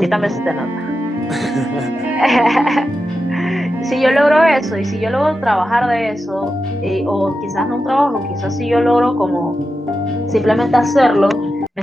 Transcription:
0.00 1.13 A#2 soft
0.00 0.31 F3 soft
0.00 0.19 C4 soft
0.00 0.48 F4 soft
0.29 0.61 A#3 medium
0.29 0.77 C4 soft
0.59 1.06 F3 soft
0.59 1.14 A3 medium
0.87 1.34 D4 soft
1.15 2.83 A#2 soft
1.15 2.05 A#3 medium
1.45 1.91 C4 soft
1.73 2.19 F4 soft
2.01 2.48 C4 soft
2.01 2.32 D#4 medium
2.30 2.76 F3 soft
2.30 2.87 D4 medium
2.59 2.88 D4 soft
2.87 4.58 A2 soft
2.87 3.75 F3 medium
3.16 3.62 C4 soft
3.44 3.91 G4 soft
3.73 4.04 A#3 medium
3.73 4.20 C4 soft
4.03 4.50 A3 soft
4.03 4.62 A3 soft
4.31 4.62 F4 soft
4.62 6.37 G2 soft
4.62 5.80 G3 soft
4.91 5.39 A#3 soft
5.21 5.69 G4 soft
5.51 5.99 A#3 soft
5.81 6.29 D3 soft
6.11 6.41 F4 soft
6.41 8.12 G2 soft
6.41 7.26 F5 medium
6.70 7.17 A#3 soft
6.99 7.26 D4 soft
6.99 7.26 F4 soft
7.27 7.75 D3 soft
7.27 7.55 A#5 soft
7.57 7.84 D4 soft
7.57 7.84 F4 soft
7.57 8.12 A5 medium
7.87 8.33 A#3 soft
8.15 9.83 G2 soft
8.15 9.55 G5 medium
8.44 8.90 D3 soft
8.73 8.99 D4 soft
8.73 8.99 F4 soft
9.02 9.48 A#3 soft
9.31 9.57 D4 soft
9.31 9.57 F4 soft
9.58 10.04 D3 soft
9.87 11.56 G2 soft
9.87 10.70 F5 medium
10.16 10.62 A#3 soft
10.43 10.70 D4 soft
10.43 10.70 F4 soft
10.73 11.20 D3 soft
10.73 11.01 A#5 medium
11.02 11.28 D4 soft
11.02 11.29 F4 soft
11.02 11.58 A5 medium
11.32 11.67 A#3 soft
11.60 11.67 G2 soft
11.60 11.67 G5 medium

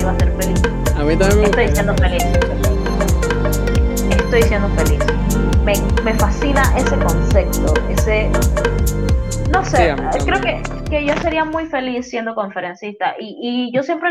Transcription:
0.00 1.96 F1 medium
0.00 1.17 F3 medium
0.00 12.64 F3 medium
0.00 2.92 C4 medium
0.00 1.19 E4 medium
0.00 1.20 G4 medium
0.00 10.41 G4 loud
0.00 1.21 A4 loud
0.00 9.09 C5 medium
0.00 3.72 D5 medium
0.00 12.64 A5 medium
0.20 kick loud
0.42 cabasa medium
0.42 shaker medium
0.56 kick medium
0.56 shaker soft
0.64 cross-stick loud
0.86 kick loud
0.86 cross-stick medium
0.86 cabasa medium
0.86 low woodblock soft
0.86 shaker medium
1.21 1.32 F3 medium
1.21 1.33 E4 medium
1.21 1.34 G4 medium
1.21 1.34 A4 loud
1.21 shaker soft
1.31 kick loud
1.31 cabasa medium
1.31 shaker medium
1.45 low woodblock soft
1.45 shaker soft
1.53 cross-stick loud
1.67 kick medium
1.75 cabasa medium
1.75 shaker medium
1.98 9.07 G1 medium
1.98 kick loud
2.03 9.09 A#3 medium
2.20 2.31 F5 medium
2.20 cabasa medium
2.20 shaker medium
2.34 2.57 C5 loud
2.34 kick medium
2.42 cross-stick loud
2.63 12.64 D4 medium
2.63 kick loud
2.63 cabasa medium
2.63 low woodblock medium
2.63 shaker medium
2.86 cross-stick medium
3.01 low woodblock medium
3.01 shaker soft
3.08 kick loud
3.08 cabasa medium
3.08 shaker medium
3.19 4.73 G3 medium
3.19 4.74 F4 medium
3.19 3.46 A#4 medium
3.23 4.76 A4 medium
3.23 4.77 A#4 loud
3.23 shaker soft
3.30 cross-stick loud
3.45 low woodblock soft
3.53 cabasa medium
3.53 shaker medium
3.67 3.90 A#4 medium
3.75 kick loud
3.97 cabasa medium
3.97 shaker medium
4.12 4.73 C5 loud
4.12 kick medium
4.12 shaker soft
4.19 cross-stick loud
4.42 kick loud
4.42 cross-stick medium
4.42 cabasa medium
4.42 low woodblock medium
4.42 shaker medium
4.76 4.88 G3 medium
4.76 4.89 F4 medium
4.76 4.89 A4 medium
4.76 4.90 A#4 loud
4.76 shaker soft
4.86 kick loud
4.86 cabasa medium
4.86 shaker medium
5.00 low woodblock medium
5.00 shaker soft
5.08 cross-stick loud
5.27 6.73 G3 medium
5.27 6.74 F4 medium
5.27 cabasa medium
5.27 shaker medium
5.32 6.76 A4 medium
5.32 6.77 A#4 loud
5.53 kick loud
5.75 cabasa medium
5.75 shaker medium
5.89 kick medium
5.97 cross-stick loud
6.19 kick loud
6.19 cabasa medium
6.19 low woodblock medium
6.19 shaker medium
6.42 cross-stick medium
6.56 low woodblock medium
6.56 shaker soft
6.64 kick loud
6.64 cabasa medium
6.64 shaker medium
6.74 8.29 G3 loud
6.74 8.30 F4 medium
6.79 8.31 A4 medium
6.79 8.33 A#4 loud
6.79 shaker soft
6.87 cross-stick loud
7.01 low woodblock medium
7.09 cabasa medium
7.09 shaker medium
7.31 kick loud
7.53 cabasa medium
7.53 shaker medium
7.67 kick medium
7.67 shaker soft
7.76 cross-stick loud
7.98 kick loud
7.98 cross-stick medium
7.98 cabasa medium
7.98 low woodblock medium
7.98 shaker medium
8.32 8.44 G3 medium
8.32 8.44 F4 medium
8.32 8.45 A4 medium
8.32 low woodblock medium
8.32 shaker soft
8.36 8.46 A#4 loud
8.42 kick loud
8.42 cabasa medium
8.42 shaker medium
8.52 9.06 G3 medium
8.52 9.07 F4 medium
8.57 9.08 A4 medium
8.57 9.10 A#4 medium
8.57 low woodblock medium
8.57 shaker soft
8.65 cross-stick loud
8.79 kick medium
8.87 cabasa medium
8.87 shaker medium
9.08 12.63 D1 medium
9.08 12.65 D5 medium
9.08 kick loud
9.27 12.64 C4 medium
9.32 shaker medium
9.37 12.64 E5 medium
9.45 kick medium
9.54 cross-stick loud
9.76 kick loud
9.76 shaker medium
9.98 cross-stick medium
10.12 shaker soft
10.20 kick loud
10.20 shaker medium
10.30 11.07 D3 medium
10.30 11.08 C4 medium
10.35 11.09 F4 medium
10.35 11.11 E5 loud
10.35 shaker soft
10.43 cross-stick medium
10.65 shaker medium
10.86 kick loud
11.09 shaker medium
11.23 kick medium
11.23 shaker soft
11.31 cross-stick loud
11.53 kick loud
11.53 cross-stick medium
11.53 shaker medium
11.90 shaker soft
11.97 kick loud
11.97 shaker medium
12.12 shaker soft
12.20 cross-stick loud
12.42 shaker soft

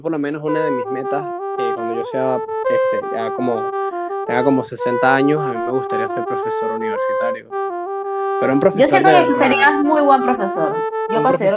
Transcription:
0.48 0.82 B4 medium
0.85 1.01 G4 medium
1.02 1.23 G4 medium
1.22 1.41 F4 medium
1.39 1.56 G4 medium
1.57 1.75 G4 medium
1.77 1.96 F4 medium
1.94 2.06 G4 medium
2.05 2.13 B4 medium
2.12 2.47 A4 medium
2.47 2.64 A4 medium
2.65 2.99 C5 loud
3.02 3.18 G4 medium
3.18 3.39 G4 medium
3.38 3.57 F4 medium
3.55 3.71 G4 medium
3.72 3.90 G4 medium
3.92 4.08 F4 medium
4.09 4.25 G4 medium
4.26 4.65 A4 medium
4.80 5.14 B4 medium
5.17 5.33 G4 medium
5.35 5.52 G4 medium
5.54 5.70 F4 medium
5.72 5.88 G4 medium
5.89 6.06 G4 medium
6.08 6.24 F4 medium
6.26 6.44 G4 medium
6.43 6.79 A4 medium
6.79 6.98 A4 medium
6.96 7.32 C5 loud
7.51 7.71 G4 medium
7.70 7.88 F4 medium
7.87 8.04 G4 medium
8.04 8.90 G4 medium
9.12 9.49 B4 loud
9.48 9.65 G4 medium
9.65 9.82 G4 medium
9.84 10.03 F4 medium
10.02 10.18 G4 medium
10.19 10.36 G4 medium
10.38 10.57 F4 medium
10.55 10.74 G4 medium
10.72 10.91 A4 loud
10.91 11.07 A4 medium
11.09 11.28 A4 loud
11.27 11.37 C5 loud

